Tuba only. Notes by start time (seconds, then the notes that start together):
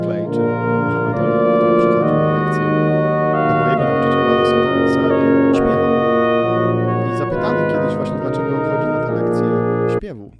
0.25 A#1
1.14 D2
2.02 D#2
3.78 F#1
6.43 A#1
7.31 G#1
8.20 B1
9.10 A#1